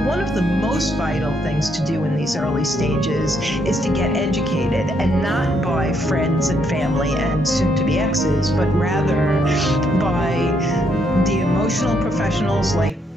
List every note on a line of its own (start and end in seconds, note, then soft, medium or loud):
0.00 1.63 G#1 medium
0.00 1.63 G#2 medium
0.00 1.63 G#5 medium
0.11 0.35 C#4 medium
0.50 0.66 C4 medium
0.68 0.85 C#4 medium
0.87 1.10 D#4 medium
1.25 1.48 F4 medium
1.61 1.78 D#4 medium
1.80 1.96 C#4 medium
1.99 2.15 C4 medium
2.18 2.34 A#3 medium
2.36 2.59 C2 medium
2.36 2.59 C3 medium
2.36 2.59 G#3 medium
2.36 2.83 G#4 medium
2.73 2.96 A#1 medium
2.73 2.96 A#2 medium
2.73 2.96 G3 medium
2.92 3.07 C#5 medium
3.10 3.33 G#1 medium
3.10 3.33 G#2 medium
3.10 3.26 G#3 medium
3.10 3.57 C5 medium
3.28 3.44 A#3 medium
3.46 3.69 G1 medium
3.46 3.69 G2 medium
3.46 3.62 C4 medium
3.65 3.80 C#4 medium
3.65 3.81 A#4 medium
3.82 4.06 F1 medium
3.82 4.05 F2 medium
3.82 4.46 C4 medium
3.82 4.30 G#4 medium
4.20 4.43 G#1 medium
4.20 4.42 G#2 medium
4.38 4.54 C5 medium
4.56 4.79 G1 medium
4.56 4.79 G2 medium
4.56 4.79 A#3 medium
4.56 5.03 A#4 medium
4.93 5.15 F1 medium
4.93 5.15 F2 medium
4.93 5.08 C4 medium
5.12 5.90 C#4 medium
5.12 5.27 G#4 medium
5.30 5.52 C#2 medium
5.30 5.53 C#3 medium
5.30 5.53 F4 medium
5.66 5.89 A#1 medium
5.66 5.89 A#2 medium
5.66 5.89 G4 medium
6.02 6.25 C2 medium
6.02 6.25 C3 medium
6.02 6.25 D#4 medium
6.02 6.49 G#4 medium
6.39 6.61 A#1 medium
6.39 6.61 A#2 medium
6.39 6.61 C#4 medium
6.57 6.72 A#4 medium
6.76 7.37 G#1 medium
6.76 7.37 G#2 medium
6.76 6.98 C4 medium
6.76 6.91 C5 medium
6.94 7.09 C#5 medium
7.11 7.33 A#3 medium
7.11 7.33 D#5 medium
7.47 7.69 G1 medium
7.47 7.69 G2 medium
7.47 8.08 C4 medium
7.47 8.08 C5 medium
7.82 8.04 G#1 medium
7.82 8.04 G#2 medium
8.18 8.80 G1 medium
8.18 8.80 G2 medium
8.18 8.65 D#4 medium
8.18 8.40 A#4 medium
8.54 8.70 G#4 medium
8.72 8.88 G#4 loud
8.90 9.52 D2 medium
8.90 9.53 D3 medium
8.90 9.37 G4 medium
8.90 9.06 A#4 medium
9.08 9.23 C5 medium
9.26 9.42 D5 medium
9.44 9.60 F4 loud
9.44 9.59 D#5 medium
9.62 9.85 C2 medium
9.62 9.85 C3 medium
9.62 10.09 D#4 loud
9.62 10.25 C5 medium
9.98 10.21 A#1 medium
9.98 10.21 A#2 medium
10.16 10.32 G4 medium
10.34 10.56 C2 medium
10.34 10.56 C3 medium
10.34 10.81 F4 loud
10.34 10.56 G#4 medium
10.70 10.93 G1 medium
10.70 10.93 G2 medium
10.70 10.86 A#4 medium
10.88 11.04 D#4 medium
10.88 11.66 C5 medium
11.06 11.29 G#1 medium
11.06 11.29 G#2 medium
11.06 11.29 C4 loud
11.42 11.65 C2 medium
11.42 11.65 C3 medium
11.42 11.65 D4 medium
11.77 12.00 A#1 medium
11.77 12.01 A#2 medium
11.77 12.25 D#4 medium
11.77 12.01 D5 medium
12.14 12.37 G#1 medium
12.14 12.37 G#2 medium
12.14 12.37 C5 medium
12.33 12.49 F4 medium
12.50 12.90 G1 medium
12.50 12.90 G2 medium
12.50 12.67 G4 medium
12.50 12.73 A#4 medium
12.69 12.85 G#4 medium
12.87 12.90 G#4 medium
12.87 12.90 A#4 medium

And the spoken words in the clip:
one of the most vital things to do in these early stages is to get educated and not by friends and family and soon to be exes, but rather by the emotional professionals like